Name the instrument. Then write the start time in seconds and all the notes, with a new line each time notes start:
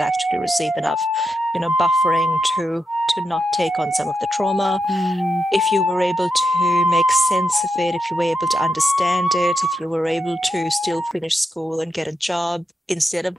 flute
Already playing: F#5
0.45 F5
0.88 A5
1.25 A#5
1.65 C6
2.87 A#5
3.30 G#5
3.66 F#5
4.04 G#5
5.17 G5
5.53 A5
5.90 A#5
6.31 C6
7.53 G#5
7.96 A#5
8.35 C6
8.76 C#6
10.05 F#5
10.50 G#5
10.93 A#5